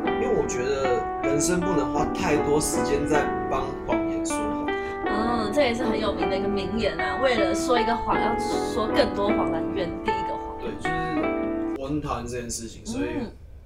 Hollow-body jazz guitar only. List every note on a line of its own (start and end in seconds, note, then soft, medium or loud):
0.07 0.85 G4 loud
0.85 1.23 F#4 medium
1.23 1.61 E4 medium
1.62 2.71 D4 medium
3.15 3.87 F#4 loud
3.92 4.27 E4 medium
4.30 4.68 D4 medium
4.68 5.06 G4 loud
5.06 5.78 F#4 medium
6.22 6.99 G4 medium
6.99 7.34 F#4 medium
7.38 7.76 E4 medium
7.76 8.14 A4 loud
8.15 8.86 G#4 loud
9.30 10.08 E4 loud
10.08 10.85 A4 loud
10.85 11.17 F#4 medium
11.17 11.21 D#4 medium
11.23 11.76 E4 medium